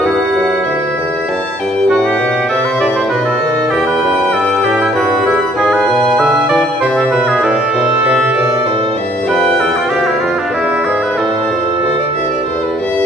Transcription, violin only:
X:1
M:3/4
L:1/16
Q:1/4=97
K:Em
V:1 name="Violin"
f4 e4 a2 g2 | f4 e4 ^d4 | g8 b4 | [K:Am] ^g8 e4 |
d2 c2 e2 d2 c2 e2 | g4 f4 e4 | c4 c d e d c B e2 |]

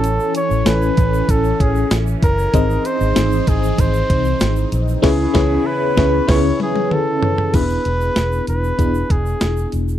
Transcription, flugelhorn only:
X:1
M:4/4
L:1/8
Q:1/4=96
K:A
V:1 name="Flugelhorn"
A c B2 A G z ^A- | ^A ^B2 G B3 z | G2 B2 c G A2 | B3 B2 G2 z |]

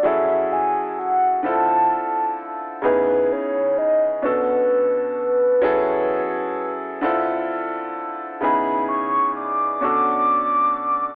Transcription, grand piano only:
X:1
M:6/8
L:1/8
Q:3/8=43
K:C#phr
V:1 name="Grand piano"
[F,CEGA]2 z [D,=CE=FA]2 z | [C,B,^DEG]2 z [B,,C=DFA]2 z | [F,CEGA]2 z [D,=CE=FA]2 z | [C,B,^DEG]2 z [B,,C=DFA]2 z |]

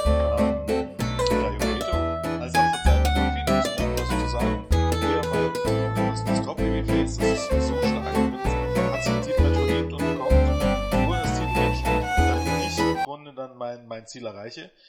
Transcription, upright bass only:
X:1
M:3/4
L:1/8
Q:"Swing" 1/4=193
K:Ador
V:1 name="Upright bass" clef=bass
D,,6 | B,,,6 | E,,6 | D,,6 |
B,,,6 | E,,6 | A,,,6 | A,,,6 |
D,,6 | B,,,6 | E,,6 | D,,2 G,,,2 A,,,2 |
B,,,6 | E,,6 |]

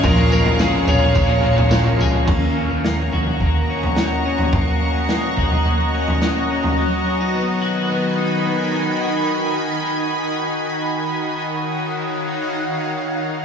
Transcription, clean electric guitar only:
X:1
M:4/4
L:1/16
Q:1/4=107
K:Ebm
V:1 name="Clean electric guitar"
[F,B,DA]2 B,2 D2 A2 B,2 D2 B,2 A2 | B,2 D2 B,2 G2 B,2 D2 B,2 D2 | B,2 D2 B,2 G2 B,2 D2 B,2 D2 | G,2 D E C2 G2 C2 E2 C2 E2 |
z16 | z16 |]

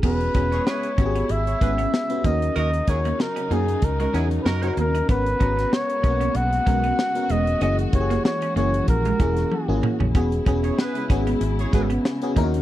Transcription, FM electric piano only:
X:1
M:4/4
L:1/16
Q:"Swing 16ths" 1/4=95
K:Elyd
V:1 name="FM electric piano"
[B,CFG]2 [B,CFG]3 z [B,CF=G^G]3 z [B,CFG]2 z [B,CFB] [CDFA]2- | [CDFA] z [CDFA]3 z [CDFA]3 z [CDFA]2 z [CDFA]2 z | [B,CFA]2 [B,CFa]3 z [A,B,CFA]3 z [B,CFA]2 z [B,CFA]2 z | [A,CEG]2 [A,CE=G^G]3 z [A,CEG]3 z [A,CEG]2 z [A,CEG]2 z |
[B,CFG]2 [B,CFG]3 z [B,CFG]3 z [B,CFG]2 z [B,CFG] [CDEFA]2 |]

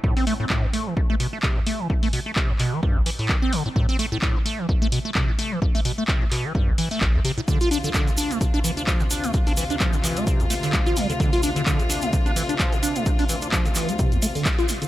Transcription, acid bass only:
X:1
M:4/4
L:1/16
Q:"Swing 16ths" 1/4=129
K:Am
V:1 name="Acid bass" clef=bass
A,, C A, A,, A,, G,, A, E, G,, A, B,, A, C, G,, A, E, | G,, A, B,, A, C, G,, B,, E, G,, A,,, E, A,, E, C D, A,, | A,, C A, A,, A,, G,, A, E, G,, A, B,, A, C, G,, A, E, | G,, A, B,, A, C, G,, B,, E, G,, A,,, E, A, A,,, G,, C, A,, |
D, F D D, D, C, D A, C, D E, D F, C, D A, | C, D E, D F, C, E, A, C, D,, A, D, A, F G, D, | D, F D D, D, C, D A, C, D E, D F, C, D A, | C, D E, D F, C, E, A, C, D,, A, D, A, F G, D, |]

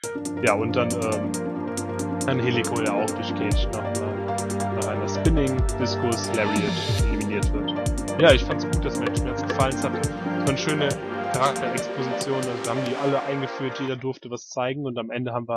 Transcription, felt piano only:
X:1
M:4/4
L:1/16
Q:"Swing 16ths" 1/4=138
K:Gdor
V:1 name="Felt piano"
B D D B D D D d D D d D B D D B | D B D D D B D A D D D A D z D D | d G G d G G G f G G f G d G G d | G d G G G d G f G G G a G z G G |
B D D B D D D d D D d D B D D B | D B D D D B D A D D D A D z D D | d G G d G G G f G G f G d G G d | G d G G G d G f z8 |]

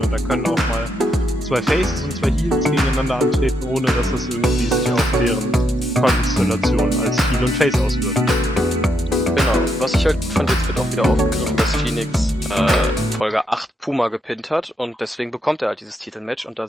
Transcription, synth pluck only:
X:1
M:4/4
L:1/16
Q:1/4=109
K:Bdor
V:1 name="Synth pluck"
[B,EFG] z [B,EFG]3 z2 [B,EFG]3 z2 [B,EFG]3 z | z2 [B,DFA]3 z2 [B,DFA]3 z2 [B,DFA]3 z | [B,DFAB] z [B,DFAB]2 z [B,DFAc]4 z6 z | [B,DFAB] [B,DFAd]4 z6 z [B,DFAB]2 [B,EFGB]2- |
[B,EFGB] z [B,EFGB]2 z [B,EFGB]4 z6 z | [B,DFAB] [B,DFAc]4 z6 z [B,DFAB]2 z2 |]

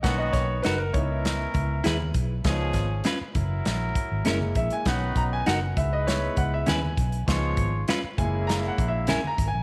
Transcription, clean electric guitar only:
X:1
M:4/4
L:1/8
Q:1/4=100
K:C#dor
V:1 name="Clean electric guitar"
z2 [DFA] z3 [EGB] z | z2 [C^EB] z3 [C=EA] z | z2 [DFA] z3 [CEB] z | z2 [C^EB] z3 [C=EA] z |]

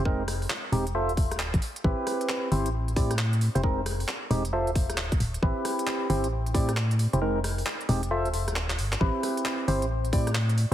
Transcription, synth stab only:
X:1
M:4/4
L:1/16
Q:"Swing 16ths" 1/4=134
K:Am
V:1 name="Synth stab"
[_A,C_E_B] z4 z [A,CEG] z [F=Ac=e] z6 z | [CEGB]6 [CEGc] z3 [CEGd] z4 [CEGc] | [_A,C_E_B] z4 z [A,CEG] z [F=Ac=e] z6 z | [CEGB]6 [CEGc] z3 [CEGd] z4 [CEGc] |
[_A,C_E_B] z4 z [A,CEG] z [F=Ac=e] z6 z | [CEGB]6 [CEGc] z3 [CEGd] z4 z |]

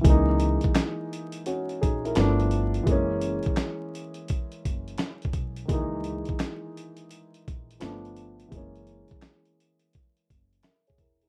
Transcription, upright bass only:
X:1
M:4/4
L:1/16
Q:"Swing 16ths" 1/4=85
K:C#dor
V:1 name="Upright bass" clef=bass
C,,3 z6 z A,,,2 =G,,,4 | F,,,3 z6 z F,,,2 z2 B,,,2 | C,,3 z6 z A,,,2 =G,,,4 | F,,,3 z6 z F,,,2 z2 E,,,2 |]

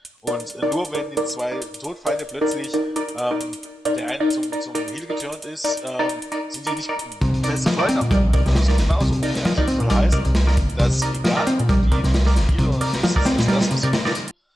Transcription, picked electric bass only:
X:1
M:4/4
L:1/16
Q:"Swing 16ths" 1/4=134
K:Cm
V:1 name="Picked electric bass" clef=bass
z16 | z16 | z16 | z16 |
C,4 F, z C B,, G, z C, C, z4 | C,4 F, z C B,, G, z C, C, z4 | C,4 F, z C B,, G, z C, C, z4 | C,4 F, z C B,, G, z C, C, z4 |]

